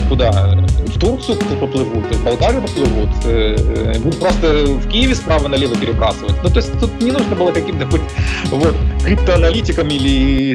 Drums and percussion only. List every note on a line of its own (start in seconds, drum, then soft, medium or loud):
0.05 mid tom medium
0.14 kick medium
0.32 closed hi-hat medium
0.50 mid tom medium
0.68 kick loud
0.68 closed hi-hat medium
0.87 closed hi-hat soft
0.87 mid tom medium
0.96 kick medium
1.05 closed hi-hat medium
1.05 mid tom medium
1.23 closed hi-hat soft
1.23 tambourine medium
1.32 mid tom medium
1.32 tambourine medium
1.41 snare loud
1.41 closed hi-hat medium
1.50 mid tom medium
1.77 closed hi-hat medium
1.77 mid tom medium
1.95 mid tom medium
2.13 closed hi-hat medium
2.22 mid tom medium
2.31 closed hi-hat soft
2.40 kick medium
2.40 mid tom medium
2.49 closed hi-hat medium
2.67 closed hi-hat soft
2.67 mid tom medium
2.67 tambourine medium
2.76 tambourine medium
2.85 snare loud
2.85 closed hi-hat medium
2.85 mid tom medium
3.03 kick medium
3.12 mid tom medium
3.21 closed hi-hat medium
3.30 mid tom medium
3.57 kick loud
3.57 closed hi-hat medium
3.57 mid tom medium
3.76 closed hi-hat soft
3.76 mid tom medium
3.85 kick medium
3.94 closed hi-hat medium
4.03 mid tom medium
4.12 closed hi-hat soft
4.12 tambourine medium
4.21 tambourine medium
4.30 snare loud
4.30 closed hi-hat medium
4.48 mid tom medium
4.66 closed hi-hat medium
4.66 mid tom medium
5.02 closed hi-hat medium
5.07 closed hi-hat medium
5.11 closed hi-hat soft
5.11 mid tom medium
5.16 closed hi-hat soft
5.20 closed hi-hat soft
5.29 kick medium
5.38 closed hi-hat medium
5.38 mid tom medium
5.57 closed hi-hat soft
5.57 mid tom medium
5.57 tambourine medium
5.66 tambourine medium
5.74 snare loud
5.74 closed hi-hat medium
5.84 mid tom medium
5.92 kick medium
6.02 mid tom medium
6.11 closed hi-hat medium
6.29 closed hi-hat soft
6.29 mid tom soft
6.47 kick loud
6.47 closed hi-hat medium
6.65 closed hi-hat soft
6.65 mid tom soft
6.74 kick medium
6.83 closed hi-hat medium
6.83 mid tom medium
7.01 closed hi-hat soft
7.01 tambourine medium
7.10 mid tom medium
7.10 tambourine medium
7.19 snare loud
7.19 closed hi-hat medium
7.28 mid tom medium
7.55 closed hi-hat medium
7.55 mid tom soft
7.73 mid tom medium
7.91 closed hi-hat medium
8.00 mid tom medium
8.09 closed hi-hat soft
8.18 kick medium
8.18 mid tom medium
8.27 closed hi-hat medium
8.45 closed hi-hat soft
8.45 mid tom medium
8.45 tambourine medium
8.54 tambourine soft
8.60 snare loud
8.60 closed hi-hat medium
8.60 mid tom medium
8.60 tambourine soft
8.66 tambourine medium
8.81 kick medium
8.91 mid tom medium
9.00 closed hi-hat medium
9.09 mid tom medium
9.36 kick loud
9.36 closed hi-hat medium
9.36 mid tom medium
9.54 closed hi-hat soft
9.54 mid tom medium
9.63 kick medium
9.72 closed hi-hat medium
9.81 mid tom medium
9.90 closed hi-hat soft
9.90 tambourine medium
9.99 mid tom medium
9.99 tambourine medium
10.08 closed hi-hat medium
10.26 mid tom medium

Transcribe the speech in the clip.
куда? В Турцию поплывут, в Болгарию поплывут, э, будут просто в Киеве справа налево перебрасывать. Ну, то есть тут не нужно было каким-то быть вот, криптоаналитиком или